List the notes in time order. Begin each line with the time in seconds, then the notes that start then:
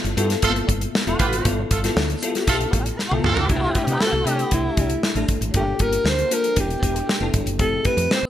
Already playing: B3 E4 F4 A4
0.04 G1, closed hi-hat
0.17 G2 B3 E4 F4 A4, closed hi-hat
0.30 snare, closed hi-hat
0.42 G1 A3 A#3 E4 F4 A4, kick, closed hi-hat
0.49 B3
0.56 closed hi-hat
0.68 G1, kick, closed hi-hat
0.81 closed hi-hat
0.95 snare
1.07 E1 B3 E4 F4 A4, closed hi-hat
1.19 A1 B3 F4 B4, kick, closed hi-hat
1.33 G#1, closed hi-hat
1.45 G1 B3 E4 F4 A4, kick, closed hi-hat
1.71 G1 A3 F4 A4, kick, closed hi-hat
1.84 B3 E4 F4 A4, snare, closed hi-hat
1.96 D2, snare
2.10 closed hi-hat
2.22 B3 E4 F4 A4, closed hi-hat
2.35 snare, closed hi-hat
2.47 B1 A3 B3 E4 F4 G4 A4, kick, closed hi-hat
2.55 A4
2.61 closed hi-hat
2.73 A1, kick, closed hi-hat
2.86 closed hi-hat
2.99 snare
3.11 B1 B3 E4 F4 A4, high tom
3.24 D2 A3 F4 A4, mid tom
3.36 C#2, floor tom
3.49 C2 A3 D4 E4 G4, kick, closed hi-hat
3.75 A3 D4 E4 G4, kick, closed hi-hat
3.87 C3, closed hi-hat
4.00 A4, snare
4.12 C2
4.25 C3 A3 D4 E4 G4 A4, closed hi-hat
4.39 closed hi-hat
4.51 C2 A3 D4 E4 G4, kick, closed hi-hat
4.77 C2 A3 D4 E4 G4, kick, closed hi-hat
4.90 closed hi-hat
5.03 snare
5.15 A1 A3 D4 E4 A4, closed hi-hat
5.28 A1, kick, closed hi-hat
5.41 G#1, closed hi-hat
5.54 G1 A#3 D4 F4 G4 A4, kick, closed hi-hat
5.79 G1 A#3 D4 F4 G4 A#4, kick, closed hi-hat
5.93 closed hi-hat
6.04 D2, snare
6.09 C5
6.19 closed hi-hat
6.31 A#3 D4 F4 A4 A#4, closed hi-hat
6.44 closed hi-hat
6.56 E1 B3 D4 E4 G4, kick, closed hi-hat
6.70 closed hi-hat
6.82 E1 B3 D4 E4 G4, kick, closed hi-hat
6.96 closed hi-hat
7.09 snare
7.20 F1 B3 D4 E4 A4
7.34 G1, kick, closed hi-hat
7.46 F#1, closed hi-hat
7.59 F1 A3 C4 E4 G4 A4, kick, closed hi-hat
7.84 A3 C4 E4 G4 B4, kick, closed hi-hat
7.97 F2, closed hi-hat
8.11 C5, snare